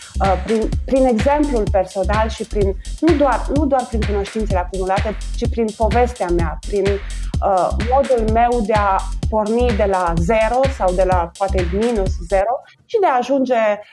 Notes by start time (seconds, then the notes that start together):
0.01 open hi-hat
0.14 C2, closed hi-hat
0.25 kick, clap, closed hi-hat
0.48 clap, open hi-hat
0.55 closed hi-hat
0.62 F1, closed hi-hat
0.72 kick, closed hi-hat
0.96 F1, open hi-hat
1.09 closed hi-hat
1.19 kick, clap, closed hi-hat
1.33 F1
1.43 open hi-hat
1.56 closed hi-hat
1.67 F1, kick, closed hi-hat
1.91 open hi-hat
2.03 C2, closed hi-hat
2.14 kick, clap, closed hi-hat
2.38 open hi-hat
2.44 closed hi-hat
2.51 F1, closed hi-hat
2.61 kick, closed hi-hat
2.85 F1, open hi-hat
2.98 closed hi-hat
3.08 kick, clap, closed hi-hat
3.22 F1
3.32 open hi-hat
3.45 closed hi-hat
3.56 F1, kick, closed hi-hat
3.79 open hi-hat
3.92 C2, closed hi-hat
4.03 kick, clap, closed hi-hat
4.26 clap, open hi-hat
4.33 closed hi-hat
4.40 F1, closed hi-hat
4.50 kick, closed hi-hat
4.74 F1, open hi-hat
4.87 closed hi-hat
4.97 kick, clap, closed hi-hat
5.10 F1
5.21 open hi-hat
5.34 closed hi-hat
5.45 F1, kick, closed hi-hat
5.68 open hi-hat
5.81 C2, closed hi-hat
5.92 kick, clap, closed hi-hat
6.16 open hi-hat
6.22 closed hi-hat
6.29 F1, closed hi-hat
6.39 kick, closed hi-hat
6.63 F1, open hi-hat
6.76 closed hi-hat
6.86 kick, clap, closed hi-hat
6.99 F1
7.10 open hi-hat
7.23 closed hi-hat
7.34 F1, kick, closed hi-hat
7.57 open hi-hat
7.70 C2, closed hi-hat
7.81 kick, clap, closed hi-hat
8.04 clap, open hi-hat
8.11 closed hi-hat
8.17 F1, closed hi-hat
8.28 kick, closed hi-hat
8.52 F1, open hi-hat
8.65 closed hi-hat
8.75 kick, clap, closed hi-hat
8.88 F1
8.99 open hi-hat
9.12 closed hi-hat
9.23 F1, kick, closed hi-hat
9.46 open hi-hat
9.59 C2, closed hi-hat
9.70 kick, clap, closed hi-hat
9.94 open hi-hat
10.00 closed hi-hat
10.07 F1, closed hi-hat
10.17 kick, closed hi-hat
10.41 F1, open hi-hat
10.54 closed hi-hat
10.64 kick, clap, closed hi-hat
10.77 F1
10.88 open hi-hat
11.01 closed hi-hat
11.12 F1, kick, closed hi-hat
11.35 open hi-hat
11.48 C2, closed hi-hat
11.59 kick, clap, closed hi-hat
11.82 clap, open hi-hat
11.89 closed hi-hat
11.96 F1, closed hi-hat
12.06 kick, closed hi-hat
12.30 F1, open hi-hat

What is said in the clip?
uh, prin, prin exemplul personal și prin, nu, doar, nu doar prin cunoștințele acumulate, ci prin povestea mea, prin uh, modul meu de a porni de la zero sau de la poate minus zero și de a ajunge